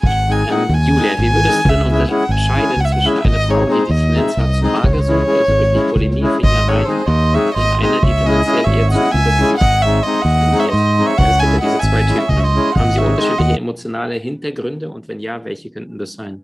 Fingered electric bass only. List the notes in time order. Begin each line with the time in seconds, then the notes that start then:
0.05 G#1
0.69 D#2
1.18 G#1
1.66 C#2
2.29 G#1
2.76 C#2
3.25 G#1
3.89 D#2
4.37 C2
4.83 C#2
5.48 G#1
5.96 C#2
6.43 G#1
7.08 D#2
7.56 G#1
8.03 C#2
8.67 G#1
9.14 C#2
9.61 G#1
10.25 D#2
10.73 G#2
11.20 C#2
11.83 G#1
12.30 C#2
12.76 G#1
13.40 D#2